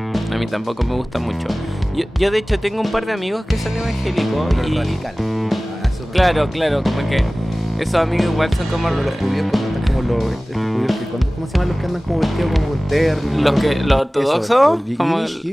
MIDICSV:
0, 0, Header, 1, 3, 480
1, 0, Start_track
1, 0, Tempo, 671141
1, 586, Time_signature, 4, 2, 24, 8
1, 10009, End_track
2, 0, Start_track
2, 0, Title_t, "Fingered electric bass"
2, 0, Program_c, 0, 33
2, 0, Note_on_c, 0, 45, 66
2, 84, Note_off_c, 0, 45, 0
2, 101, Note_on_c, 0, 33, 80
2, 297, Note_off_c, 0, 33, 0
2, 583, Note_on_c, 0, 31, 83
2, 681, Note_off_c, 0, 31, 0
2, 823, Note_on_c, 0, 40, 80
2, 1018, Note_off_c, 0, 40, 0
2, 1063, Note_on_c, 0, 28, 77
2, 1161, Note_off_c, 0, 28, 0
2, 1193, Note_on_c, 0, 31, 81
2, 1385, Note_off_c, 0, 31, 0
2, 2509, Note_on_c, 0, 33, 95
2, 2702, Note_off_c, 0, 33, 0
2, 2746, Note_on_c, 0, 36, 102
2, 2940, Note_off_c, 0, 36, 0
2, 2991, Note_on_c, 0, 45, 104
2, 3087, Note_off_c, 0, 45, 0
2, 3108, Note_on_c, 0, 40, 89
2, 3301, Note_off_c, 0, 40, 0
2, 3347, Note_on_c, 0, 30, 78
2, 3540, Note_off_c, 0, 30, 0
2, 3712, Note_on_c, 0, 45, 99
2, 3903, Note_off_c, 0, 45, 0
2, 4423, Note_on_c, 0, 33, 109
2, 4617, Note_off_c, 0, 33, 0
2, 4786, Note_on_c, 0, 33, 81
2, 4882, Note_off_c, 0, 33, 0
2, 4899, Note_on_c, 0, 33, 103
2, 5191, Note_off_c, 0, 33, 0
2, 5260, Note_on_c, 0, 33, 80
2, 5551, Note_off_c, 0, 33, 0
2, 5617, Note_on_c, 0, 33, 83
2, 5716, Note_off_c, 0, 33, 0
2, 5739, Note_on_c, 0, 33, 86
2, 6031, Note_off_c, 0, 33, 0
2, 6100, Note_on_c, 0, 33, 93
2, 6488, Note_off_c, 0, 33, 0
2, 6583, Note_on_c, 0, 43, 89
2, 6776, Note_off_c, 0, 43, 0
2, 6819, Note_on_c, 0, 45, 113
2, 6916, Note_off_c, 0, 45, 0
2, 6937, Note_on_c, 0, 33, 91
2, 7132, Note_off_c, 0, 33, 0
2, 7180, Note_on_c, 0, 36, 80
2, 7374, Note_off_c, 0, 36, 0
2, 7546, Note_on_c, 0, 45, 81
2, 7737, Note_off_c, 0, 45, 0
2, 8265, Note_on_c, 0, 31, 109
2, 8457, Note_off_c, 0, 31, 0
2, 8628, Note_on_c, 0, 31, 80
2, 8722, Note_off_c, 0, 31, 0
2, 8746, Note_on_c, 0, 31, 94
2, 9035, Note_off_c, 0, 31, 0
2, 9106, Note_on_c, 0, 31, 80
2, 9395, Note_off_c, 0, 31, 0
2, 9468, Note_on_c, 0, 38, 91
2, 9682, Note_off_c, 0, 38, 0
2, 9710, Note_on_c, 0, 35, 90
2, 9923, Note_off_c, 0, 35, 0
2, 9944, Note_on_c, 0, 33, 84
2, 10009, Note_off_c, 0, 33, 0
2, 10009, End_track
3, 0, Start_track
3, 0, Title_t, "Drums"
3, 101, Note_on_c, 9, 42, 58
3, 106, Note_on_c, 9, 38, 102
3, 172, Note_off_c, 9, 42, 0
3, 177, Note_off_c, 9, 38, 0
3, 343, Note_on_c, 9, 42, 63
3, 414, Note_off_c, 9, 42, 0
3, 461, Note_on_c, 9, 42, 51
3, 532, Note_off_c, 9, 42, 0
3, 579, Note_on_c, 9, 42, 52
3, 581, Note_on_c, 9, 36, 86
3, 651, Note_off_c, 9, 42, 0
3, 653, Note_off_c, 9, 36, 0
3, 825, Note_on_c, 9, 42, 59
3, 896, Note_off_c, 9, 42, 0
3, 947, Note_on_c, 9, 42, 48
3, 1019, Note_off_c, 9, 42, 0
3, 1064, Note_on_c, 9, 42, 59
3, 1069, Note_on_c, 9, 38, 96
3, 1136, Note_off_c, 9, 42, 0
3, 1141, Note_off_c, 9, 38, 0
3, 1304, Note_on_c, 9, 36, 83
3, 1304, Note_on_c, 9, 42, 64
3, 1375, Note_off_c, 9, 36, 0
3, 1376, Note_off_c, 9, 42, 0
3, 1544, Note_on_c, 9, 36, 104
3, 1544, Note_on_c, 9, 42, 56
3, 1615, Note_off_c, 9, 42, 0
3, 1616, Note_off_c, 9, 36, 0
3, 1784, Note_on_c, 9, 42, 51
3, 1785, Note_on_c, 9, 36, 70
3, 1855, Note_off_c, 9, 42, 0
3, 1856, Note_off_c, 9, 36, 0
3, 1908, Note_on_c, 9, 42, 51
3, 1980, Note_off_c, 9, 42, 0
3, 2030, Note_on_c, 9, 42, 50
3, 2035, Note_on_c, 9, 38, 98
3, 2101, Note_off_c, 9, 42, 0
3, 2106, Note_off_c, 9, 38, 0
3, 2266, Note_on_c, 9, 42, 53
3, 2338, Note_off_c, 9, 42, 0
3, 2506, Note_on_c, 9, 36, 109
3, 2506, Note_on_c, 9, 49, 125
3, 2577, Note_off_c, 9, 36, 0
3, 2578, Note_off_c, 9, 49, 0
3, 2745, Note_on_c, 9, 46, 66
3, 2816, Note_off_c, 9, 46, 0
3, 2985, Note_on_c, 9, 46, 89
3, 2990, Note_on_c, 9, 38, 119
3, 3056, Note_off_c, 9, 46, 0
3, 3061, Note_off_c, 9, 38, 0
3, 3226, Note_on_c, 9, 36, 98
3, 3227, Note_on_c, 9, 46, 70
3, 3297, Note_off_c, 9, 36, 0
3, 3299, Note_off_c, 9, 46, 0
3, 3465, Note_on_c, 9, 46, 92
3, 3537, Note_off_c, 9, 46, 0
3, 3704, Note_on_c, 9, 46, 78
3, 3776, Note_off_c, 9, 46, 0
3, 3940, Note_on_c, 9, 46, 97
3, 3945, Note_on_c, 9, 38, 114
3, 4012, Note_off_c, 9, 46, 0
3, 4017, Note_off_c, 9, 38, 0
3, 4179, Note_on_c, 9, 46, 71
3, 4180, Note_on_c, 9, 36, 89
3, 4251, Note_off_c, 9, 46, 0
3, 4252, Note_off_c, 9, 36, 0
3, 4421, Note_on_c, 9, 36, 115
3, 4421, Note_on_c, 9, 46, 92
3, 4492, Note_off_c, 9, 46, 0
3, 4493, Note_off_c, 9, 36, 0
3, 4663, Note_on_c, 9, 46, 72
3, 4734, Note_off_c, 9, 46, 0
3, 4900, Note_on_c, 9, 46, 82
3, 4905, Note_on_c, 9, 38, 127
3, 4971, Note_off_c, 9, 46, 0
3, 4977, Note_off_c, 9, 38, 0
3, 5138, Note_on_c, 9, 36, 96
3, 5141, Note_on_c, 9, 46, 75
3, 5210, Note_off_c, 9, 36, 0
3, 5213, Note_off_c, 9, 46, 0
3, 5379, Note_on_c, 9, 46, 98
3, 5450, Note_off_c, 9, 46, 0
3, 5618, Note_on_c, 9, 46, 67
3, 5689, Note_off_c, 9, 46, 0
3, 5856, Note_on_c, 9, 46, 86
3, 5861, Note_on_c, 9, 38, 110
3, 5928, Note_off_c, 9, 46, 0
3, 5933, Note_off_c, 9, 38, 0
3, 6097, Note_on_c, 9, 36, 112
3, 6098, Note_on_c, 9, 57, 105
3, 6168, Note_off_c, 9, 36, 0
3, 6170, Note_off_c, 9, 57, 0
3, 6581, Note_on_c, 9, 46, 67
3, 6653, Note_off_c, 9, 46, 0
3, 6818, Note_on_c, 9, 46, 79
3, 6823, Note_on_c, 9, 38, 120
3, 6889, Note_off_c, 9, 46, 0
3, 6894, Note_off_c, 9, 38, 0
3, 7056, Note_on_c, 9, 46, 71
3, 7058, Note_on_c, 9, 36, 104
3, 7128, Note_off_c, 9, 46, 0
3, 7129, Note_off_c, 9, 36, 0
3, 7298, Note_on_c, 9, 46, 97
3, 7369, Note_off_c, 9, 46, 0
3, 7539, Note_on_c, 9, 46, 68
3, 7611, Note_off_c, 9, 46, 0
3, 7785, Note_on_c, 9, 46, 96
3, 7790, Note_on_c, 9, 38, 113
3, 7856, Note_off_c, 9, 46, 0
3, 7861, Note_off_c, 9, 38, 0
3, 8020, Note_on_c, 9, 36, 98
3, 8022, Note_on_c, 9, 46, 72
3, 8092, Note_off_c, 9, 36, 0
3, 8094, Note_off_c, 9, 46, 0
3, 8262, Note_on_c, 9, 36, 119
3, 8262, Note_on_c, 9, 46, 91
3, 8333, Note_off_c, 9, 36, 0
3, 8333, Note_off_c, 9, 46, 0
3, 8501, Note_on_c, 9, 46, 63
3, 8572, Note_off_c, 9, 46, 0
3, 8742, Note_on_c, 9, 46, 96
3, 8747, Note_on_c, 9, 38, 127
3, 8814, Note_off_c, 9, 46, 0
3, 8819, Note_off_c, 9, 38, 0
3, 8981, Note_on_c, 9, 46, 81
3, 8982, Note_on_c, 9, 36, 100
3, 9052, Note_off_c, 9, 46, 0
3, 9054, Note_off_c, 9, 36, 0
3, 9220, Note_on_c, 9, 46, 102
3, 9292, Note_off_c, 9, 46, 0
3, 9458, Note_on_c, 9, 46, 75
3, 9529, Note_off_c, 9, 46, 0
3, 9700, Note_on_c, 9, 46, 90
3, 9705, Note_on_c, 9, 38, 109
3, 9771, Note_off_c, 9, 46, 0
3, 9776, Note_off_c, 9, 38, 0
3, 9940, Note_on_c, 9, 46, 66
3, 9941, Note_on_c, 9, 36, 93
3, 10009, Note_off_c, 9, 36, 0
3, 10009, Note_off_c, 9, 46, 0
3, 10009, End_track
0, 0, End_of_file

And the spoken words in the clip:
A mí tampoco me gusta mucho. Yo, yo de hecho tengo un par de amigos que son evangélicos Pero y... radical, como a Claro, claro, como que como- esos amigos igual son como... Como los judíos cuando están como los est- estos judíos que cuando- ¿cómo se llaman los que andan como vestidos como con terno? Los con- que, los ortodoxos, como eh,